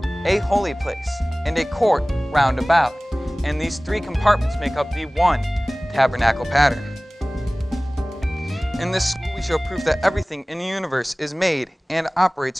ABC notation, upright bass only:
X:1
M:4/4
L:1/16
Q:"Swing 16ths" 1/4=117
K:Eblyd
V:1 name="Upright bass" clef=bass
F,,2 A,, z C,,4 z E,,3 z F,, z C,, | B,,, z B,, z _D,,2 z3 E,, D,, z E,,3 z | _A,,,2 C,, z E,,4 z G,,,3 z A,,, z G,,, | F,,, z F,, z _A,,,2 z3 B,,, A,,, z C,,2 D,,2 |
E,,2 G,, z B,,,4 z C,,3 z E,, z G,, |]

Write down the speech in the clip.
a holy place, and a court round about. And these three compartments make up the one tabernacle pattern. In this school, we show proof that everything in the universe is made and operates